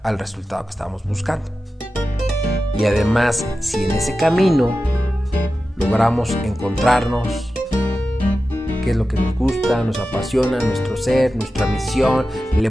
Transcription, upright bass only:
1.95 G1
2.92 D2
3.86 A#1
4.83 C2
5.32 D2
5.79 D#2
6.74 A#1
7.71 C2
8.67 B1
9.65 A#1
10.61 F1
11.55 A1
12.52 D2

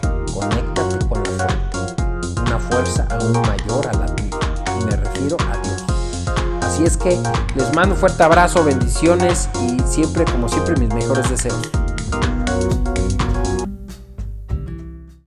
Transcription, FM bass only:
0.03 D#2
0.27 D#1
0.52 D#2
0.76 F#2
1.01 F#1
1.25 F#2
1.50 F#1
1.74 F#2
1.98 F1
2.23 F2
2.47 F1
2.71 F2
2.96 A#1
3.20 A#2
3.45 A#1
3.69 A#2
3.93 D#2
4.18 D#1
4.42 D#2
4.67 F#2
4.91 F#1
5.15 F#2
5.40 F#1
5.64 F#2
5.89 F1
6.13 F2
6.37 F1
6.62 F2
6.86 A#1
7.11 A#2
7.35 A#1
7.59 A#2
7.84 D#2
8.08 D#1
8.33 D#2
8.57 F#2
8.81 F#1
9.06 F#2
9.30 F#1
9.54 F#2
9.79 F1
10.03 F2
10.28 F1
10.52 F2
10.76 A#1
11.01 A#2
11.25 A#1
11.50 A#2
11.74 D#2
11.98 D#1
12.23 D#2
12.47 F#2
12.71 F#1
12.96 F#2
13.20 F#1
13.45 F#2

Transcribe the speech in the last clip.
Conéctate con la fuente, una fuerza aún mayor a la tuya. y me refiero a Dios. Así es que les mando un fuerte abrazo, bendiciones y siempre, como siempre, mis mejores deseos.